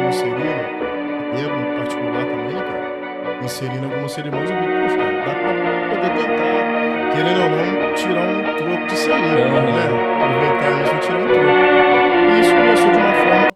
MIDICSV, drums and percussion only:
0, 0, Header, 1, 2, 480
1, 0, Start_track
1, 0, Key_signature, -6, "minor"
1, 0, Tempo, 877193
1, 447, Time_signature, 4, 2, 24, 8
1, 2848, Tempo, 864553
1, 7452, End_track
2, 0, Start_track
2, 0, Title_t, "Taiko and cinematic ensemble drums"
2, 206, Note_on_c, 9, 41, 71
2, 261, Note_off_c, 9, 41, 0
2, 443, Note_on_c, 9, 41, 95
2, 498, Note_off_c, 9, 41, 0
2, 804, Note_on_c, 9, 41, 77
2, 859, Note_off_c, 9, 41, 0
2, 1044, Note_on_c, 9, 43, 48
2, 1099, Note_off_c, 9, 43, 0
2, 1169, Note_on_c, 9, 41, 72
2, 1224, Note_off_c, 9, 41, 0
2, 1408, Note_on_c, 9, 41, 70
2, 1463, Note_off_c, 9, 41, 0
2, 1526, Note_on_c, 9, 43, 51
2, 1581, Note_off_c, 9, 43, 0
2, 1886, Note_on_c, 9, 43, 53
2, 1941, Note_off_c, 9, 43, 0
2, 2126, Note_on_c, 9, 41, 72
2, 2181, Note_off_c, 9, 41, 0
2, 2367, Note_on_c, 9, 41, 94
2, 2421, Note_off_c, 9, 41, 0
2, 2727, Note_on_c, 9, 41, 81
2, 2781, Note_off_c, 9, 41, 0
2, 2967, Note_on_c, 9, 43, 49
2, 3022, Note_off_c, 9, 43, 0
2, 3087, Note_on_c, 9, 41, 77
2, 3143, Note_off_c, 9, 41, 0
2, 3326, Note_on_c, 9, 41, 81
2, 3382, Note_off_c, 9, 41, 0
2, 3450, Note_on_c, 9, 43, 49
2, 3506, Note_off_c, 9, 43, 0
2, 3805, Note_on_c, 9, 43, 59
2, 3861, Note_off_c, 9, 43, 0
2, 4044, Note_on_c, 9, 41, 81
2, 4100, Note_off_c, 9, 41, 0
2, 4286, Note_on_c, 9, 41, 91
2, 4342, Note_off_c, 9, 41, 0
2, 4648, Note_on_c, 9, 41, 89
2, 4704, Note_off_c, 9, 41, 0
2, 4892, Note_on_c, 9, 43, 53
2, 4947, Note_off_c, 9, 43, 0
2, 5010, Note_on_c, 9, 41, 82
2, 5065, Note_off_c, 9, 41, 0
2, 5248, Note_on_c, 9, 41, 80
2, 5304, Note_off_c, 9, 41, 0
2, 5369, Note_on_c, 9, 43, 58
2, 5425, Note_off_c, 9, 43, 0
2, 5725, Note_on_c, 9, 43, 72
2, 5780, Note_off_c, 9, 43, 0
2, 5964, Note_on_c, 9, 41, 80
2, 6019, Note_off_c, 9, 41, 0
2, 6208, Note_on_c, 9, 41, 101
2, 6263, Note_off_c, 9, 41, 0
2, 6569, Note_on_c, 9, 41, 86
2, 6624, Note_off_c, 9, 41, 0
2, 6809, Note_on_c, 9, 43, 54
2, 6865, Note_off_c, 9, 43, 0
2, 6927, Note_on_c, 9, 41, 90
2, 6982, Note_off_c, 9, 41, 0
2, 7165, Note_on_c, 9, 41, 90
2, 7221, Note_off_c, 9, 41, 0
2, 7286, Note_on_c, 9, 43, 64
2, 7342, Note_off_c, 9, 43, 0
2, 7452, End_track
0, 0, End_of_file